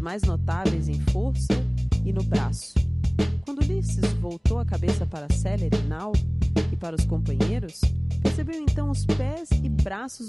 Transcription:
0.09 closed hi-hat
0.23 F1, kick, closed hi-hat
0.51 closed hi-hat
0.65 D2, snare, closed hi-hat
0.93 closed hi-hat
1.07 C2, kick, closed hi-hat
1.35 closed hi-hat
1.50 B1, snare, closed hi-hat
1.77 closed hi-hat
1.91 A1, kick, closed hi-hat
2.19 closed hi-hat
2.34 snare, closed hi-hat
2.62 closed hi-hat
2.76 E1, kick, closed hi-hat
3.04 kick, closed hi-hat
3.19 snare, closed hi-hat
3.46 closed hi-hat
3.61 A1, kick, closed hi-hat
3.89 closed hi-hat
4.03 snare, closed hi-hat
4.31 closed hi-hat
4.45 E1, kick, closed hi-hat
4.73 closed hi-hat
4.88 snare, closed hi-hat
5.15 closed hi-hat
5.30 A1, kick, closed hi-hat
5.58 closed hi-hat
5.72 snare, closed hi-hat
6.00 closed hi-hat
6.14 E1, kick, closed hi-hat
6.42 kick, closed hi-hat
6.56 snare, closed hi-hat
6.84 closed hi-hat
6.99 A1, kick, closed hi-hat
7.26 closed hi-hat
7.40 snare, closed hi-hat
7.68 closed hi-hat
7.83 E1, kick, closed hi-hat
8.11 closed hi-hat
8.25 snare, closed hi-hat
8.53 closed hi-hat
8.68 G1, kick, closed hi-hat
8.95 closed hi-hat
9.09 snare, closed hi-hat
9.37 closed hi-hat
9.51 D2, kick, closed hi-hat
9.79 kick, closed hi-hat

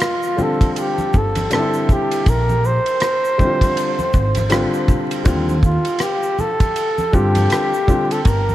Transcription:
Already playing: F4
0.00 cross-stick, hi-hat pedal, ride, shaker
0.23 shaker
0.37 D3 G3 C4 F4, high conga, low conga, shaker
0.42 A4
0.61 kick, ride, high conga, shaker
0.74 A4, ride, shaker
0.79 G4
0.98 high conga, shaker
1.14 G1, kick, shaker
1.18 A4
1.35 cross-stick, ride, high conga, shaker
1.50 D3 G3 C4 D4 A4, cross-stick, hi-hat pedal, ride, shaker
1.59 E4
1.74 shaker
1.89 G4, kick, low conga, shaker
2.11 ride, shaker
2.26 A#1 A#4, kick, ride, shaker
2.49 high conga, shaker
2.65 C5, shaker
2.86 ride, shaker
3.00 cross-stick, hi-hat pedal, ride, shaker
3.25 shaker
3.38 D3 G3 C4 E4, kick, high conga, low conga, shaker
3.46 F4
3.61 kick, ride, high conga, shaker
3.77 ride, shaker
3.99 high conga, shaker
4.13 G#1, kick, shaker
4.35 cross-stick, ride, high conga, shaker
4.50 D3 G3 C4 F4, cross-stick, hi-hat pedal, ride, shaker
4.74 shaker
4.88 kick, low conga, shaker
5.11 ride, shaker
5.24 D#2 D3 G3 C4 F4, kick, ride, shaker
5.49 high conga, shaker
5.63 F4, kick, shaker
5.85 ride, shaker
5.99 G4, cross-stick, hi-hat pedal, ride, shaker
6.23 shaker
6.39 A4, high conga, low conga, shaker
6.60 kick, ride, high conga, shaker
6.76 ride, shaker
6.98 high conga, shaker
7.12 G2 D3 G3 C4 F4 G4, kick, shaker
7.35 ride, high conga, shaker
7.50 cross-stick, hi-hat pedal, ride, shaker
7.74 shaker
7.87 D3 G3 C4 F4, kick, low conga, shaker
8.11 A4, ride, shaker
8.23 G1 A4, kick, ride
8.27 A#4, shaker
8.49 high conga, shaker

